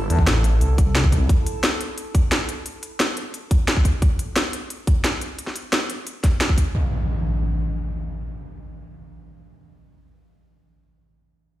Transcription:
Already playing: ambient pad E4 A4 A5
0.10 detuned saw bass E2, closed hi-hat
0.19 kick
0.27 detuned saw bass A1, snare, closed hi-hat
0.44 closed hi-hat
0.61 detuned saw bass C2, closed hi-hat
0.78 kick, closed hi-hat
0.95 snare, closed hi-hat
1.04 kick
1.12 kick, closed hi-hat
1.29 kick, closed hi-hat
1.47 closed hi-hat
1.64 snare, closed hi-hat
1.81 closed hi-hat
1.98 closed hi-hat
2.15 kick, closed hi-hat
2.32 snare, closed hi-hat
2.49 closed hi-hat
2.66 closed hi-hat
2.83 closed hi-hat
3.00 snare, closed hi-hat
3.17 closed hi-hat
3.34 closed hi-hat
3.51 kick, closed hi-hat
3.68 snare, closed hi-hat
3.77 kick
3.85 kick, closed hi-hat
4.02 kick, closed hi-hat
4.19 closed hi-hat
4.36 snare, closed hi-hat
4.53 closed hi-hat
4.70 closed hi-hat
4.87 kick, closed hi-hat
5.04 snare, closed hi-hat
5.21 closed hi-hat
5.39 closed hi-hat
5.47 snare
5.56 closed hi-hat
5.73 snare, closed hi-hat
5.90 closed hi-hat
6.07 closed hi-hat
6.24 kick, snare, closed hi-hat
6.41 snare, closed hi-hat
6.49 kick
6.58 kick, closed hi-hat
6.75 impact

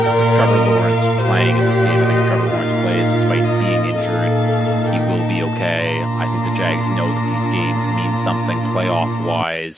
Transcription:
Already playing: viola A#4
0.06 cello A#2, violin F4 D5
0.42 violin F4 D#5
0.79 violin F4 F5
1.18 cello A#2, viola G4, violin C5
1.22 violin F4
1.60 violin F4 D5
2.03 violin F4 D#5
2.47 cello A#2, violin D#4 F5, viola F4
2.96 violin D#4
3.44 violin D#4 D#5
3.97 cello A#2, violin D#4 F5, viola A4
4.55 violin D#4
4.86 violin G5
5.17 violin D#4 A5
5.81 cello A#2, viola D4, violin F4 A#5

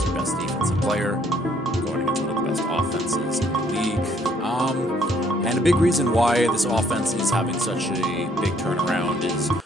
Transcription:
0.02 ambient pad D3 A3 F4 G4 C5, closed hi-hat
0.06 felt piano C4, ambient pad E4, closed hi-hat, mid tom
0.19 closed hi-hat, high woodblock
0.27 felt piano E4
0.40 closed hi-hat
0.48 felt piano C4, closed hi-hat
0.61 felt piano F4, mid tom, high woodblock
0.63 mid tom
0.65 mid tom
0.67 mid tom
0.69 mid tom
0.72 mid tom
0.75 mid tom
0.79 felt piano C4, closed hi-hat, mid tom
0.90 felt piano C4, closed hi-hat, high woodblock
1.11 felt piano C4
1.24 felt piano C4, closed hi-hat
1.32 closed hi-hat, high woodblock
1.45 felt piano E4
1.66 felt piano C4, closed hi-hat, high woodblock
1.74 felt piano F4, closed hi-hat, mid tom
1.87 closed hi-hat
1.95 felt piano C4
2.08 felt piano C4, high woodblock
2.16 closed hi-hat
2.29 felt piano C4
2.37 felt piano C4, high woodblock
2.58 felt piano E4, closed hi-hat
2.79 felt piano C4, mid tom, high woodblock
2.92 felt piano F4, closed hi-hat
3.00 closed hi-hat
3.13 felt piano C4, high woodblock
3.21 ambient pad G3, felt piano C4
3.34 closed hi-hat
3.42 felt piano C4, closed hi-hat, mid tom
3.55 felt piano C4, closed hi-hat, high woodblock
3.59 closed hi-hat
3.63 closed hi-hat
3.69 closed hi-hat
3.76 felt piano F4, closed hi-hat
3.84 closed hi-hat
3.97 felt piano C4, mid tom
4.05 felt piano G4
4.18 closed hi-hat
4.26 felt piano C4, closed hi-hat, high woodblock
4.39 felt piano C4
4.60 felt piano C4, closed hi-hat, high woodblock
4.62 high woodblock
4.64 high woodblock
4.66 felt piano C4, closed hi-hat, high woodblock
4.89 ambient pad C3 D#4 A#4 D5, felt piano D#4
5.02 closed hi-hat, high woodblock
5.09 felt piano C4, closed hi-hat, mid tom
5.23 felt piano F4, closed hi-hat
5.30 high woodblock
5.43 felt piano C4, closed hi-hat
5.49 closed hi-hat
5.51 felt piano C4, closed hi-hat
5.56 closed hi-hat
5.65 mid tom
5.67 mid tom
5.69 mid tom
5.71 felt piano C4, mid tom
5.73 mid tom, high woodblock
5.76 mid tom
5.79 mid tom
5.82 felt piano C4, mid tom
5.94 closed hi-hat
6.07 felt piano D#4, high woodblock
6.14 mid tom
6.27 felt piano G4, closed hi-hat
6.35 felt piano D#4, closed hi-hat
6.48 felt piano G4, high woodblock
6.56 felt piano D#4
6.69 felt piano D#4, closed hi-hat
6.77 ambient pad D3 A3 E4 F4 G4 C5, closed hi-hat, mid tom
6.90 felt piano C4, closed hi-hat, high woodblock
6.96 felt piano C4, closed hi-hat
6.98 closed hi-hat
7.03 closed hi-hat
7.05 closed hi-hat
7.11 closed hi-hat
7.19 felt piano E4, closed hi-hat
7.32 mid tom, high woodblock
7.40 felt piano C4
7.53 felt piano F4, closed hi-hat
7.61 closed hi-hat, high woodblock
7.74 felt piano C4
7.82 felt piano C4
7.95 closed hi-hat
8.03 felt piano C4, closed hi-hat, high woodblock
8.16 felt piano C4
8.37 felt piano E4, closed hi-hat, high woodblock
8.45 closed hi-hat, mid tom
8.58 felt piano C4, closed hi-hat
8.66 felt piano F4
8.79 closed hi-hat, high woodblock
8.87 felt piano C4, closed hi-hat
9.00 felt piano C4
9.08 high woodblock
9.21 felt piano C4, closed hi-hat
9.29 felt piano C4, closed hi-hat
9.50 felt piano E4, mid tom, high woodblock

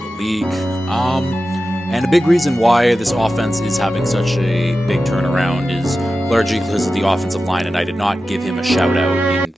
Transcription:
Already playing: grand piano F2 G#3 C#4 C#5, cello G#3
0.01 violin C#6
0.41 grand piano F#2 F#3 C#4 C#5, cello F#3, violin B5
1.32 violin A5
2.00 violin G#5
2.20 violin F#5
2.65 violin B4
3.06 grand piano A1 F#3 C#4 C#5, violin C#5
3.10 cello F#3
3.97 grand piano B1 G#3 D4 B4, cello G#3
4.44 violin D5
4.88 grand piano C#2 F3 C#4 B4, cello B3, violin C#5
5.36 violin F5
5.83 grand piano F#2 F#3 C#4 A4, cello A3, violin F5
6.78 grand piano F#2 F#3 C#4 A4, cello A3, violin F#5
8.22 cello B3, violin B4
8.69 grand piano F#2 F#3 F#4 A4, cello C#4, violin C#5

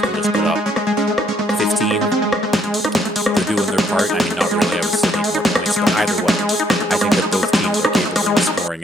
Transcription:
Already playing: synth texture G#3 G#4
0.03 acid bass G#3, supersaw synth F#4, cross-stick
0.14 supersaw synth G#3, acid bass A3
0.24 acid bass G#3, supersaw synth G#3
0.35 acid bass G#3, supersaw synth D#4, cross-stick
0.45 supersaw synth G#3, acid bass A3
0.55 supersaw synth G#3, acid bass D#4
0.66 acid bass G#3, supersaw synth C#4
0.76 supersaw synth G#3, acid bass A3, cross-stick
0.87 acid bass G#3, supersaw synth G#3
0.97 acid bass G#3, supersaw synth C#4
1.07 supersaw synth G#3, acid bass A3
1.18 supersaw synth G#3, acid bass D#4, cross-stick
1.28 acid bass G#3, supersaw synth C#4
1.39 supersaw synth G#3, acid bass A3
1.49 supersaw synth G#3, acid bass G#3, cross-stick
1.60 acid bass G#3, supersaw synth D#4
1.70 supersaw synth G#3, acid bass A3, swell
1.80 supersaw synth G#3, acid bass D#4
1.91 cross-stick
2.01 supersaw synth G#3, acid bass C4
2.12 acid bass G#3, supersaw synth C4
2.22 acid bass G#3, supersaw synth G#3
2.32 acid bass G#3, supersaw synth G#3, cross-stick
2.43 supersaw synth G#3, acid bass A3
2.53 synth texture G#3 G#4, acid bass G#3, kick, snare, closed hi-hat
2.64 acid bass G#3, closed hi-hat
2.74 acid bass A3, open hi-hat
2.85 acid bass D#4, cross-stick, closed hi-hat
2.95 acid bass G#3, kick, snare, closed hi-hat
3.05 acid bass A3, closed hi-hat
3.16 acid bass G#3, open hi-hat
3.26 acid bass G#3, cross-stick
3.37 acid bass A3, kick, snare, closed hi-hat
3.47 acid bass D#4, closed hi-hat
3.57 acid bass G#3, cross-stick, open hi-hat
3.68 acid bass A3, closed hi-hat
3.78 acid bass G#3, kick, snare, closed hi-hat
3.89 acid bass G#3, closed hi-hat
3.99 acid bass A3, cross-stick, open hi-hat
4.10 acid bass D#4
4.20 acid bass G#3, kick, snare, closed hi-hat
4.30 acid bass A3, closed hi-hat
4.41 acid bass G#3, cross-stick, open hi-hat
4.51 acid bass G#3, closed hi-hat
4.62 acid bass A3, kick, snare, closed hi-hat
4.72 acid bass D#4, cross-stick, closed hi-hat
4.82 acid bass G#3, open hi-hat
4.93 acid bass A3, closed hi-hat
5.03 acid bass G#3, kick, snare, closed hi-hat
5.14 acid bass G#3, cross-stick, closed hi-hat
5.24 acid bass A3, open hi-hat
5.35 acid bass D#4, closed hi-hat
5.45 acid bass G#3, kick, snare, closed hi-hat
5.55 acid bass A3, cross-stick, closed hi-hat
5.66 acid bass G#3, open hi-hat
5.76 acid bass G#3, closed hi-hat
5.87 acid bass A3, kick, cross-stick, snare, closed hi-hat
5.97 acid bass D#4, closed hi-hat
6.08 acid bass G#3, open hi-hat
6.18 acid bass A3, closed hi-hat
6.28 acid bass G#3, kick, cross-stick, snare, closed hi-hat
6.39 acid bass G#3, closed hi-hat
6.49 acid bass A3, open hi-hat
6.60 acid bass D#4, closed hi-hat
6.70 acid bass G#3, kick, cross-stick, snare, closed hi-hat
6.80 acid bass A3, closed hi-hat
6.91 acid bass G#3, open hi-hat
7.01 acid bass G#3, cross-stick, closed hi-hat
7.12 acid bass A3, kick, snare, closed hi-hat
7.22 acid bass D#4, closed hi-hat
7.32 acid bass G#3, open hi-hat
7.43 acid bass A3, cross-stick, closed hi-hat
7.53 acid bass G#3, kick, snare, closed hi-hat
7.64 acid bass G#3, closed hi-hat
7.74 acid bass A3, open hi-hat
7.85 acid bass D#4, cross-stick
7.95 acid bass G#3, kick, snare, closed hi-hat
8.05 acid bass A3, closed hi-hat
8.16 acid bass G#3, cross-stick, open hi-hat
8.26 acid bass G#3, closed hi-hat
8.37 acid bass A3, kick, snare, closed hi-hat
8.47 acid bass D#4, closed hi-hat
8.57 cross-stick, open hi-hat

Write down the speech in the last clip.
can just put up 15. They're doing their part. I mean, not really. I would still need more points, but either way, I think that both teams are capable of scoring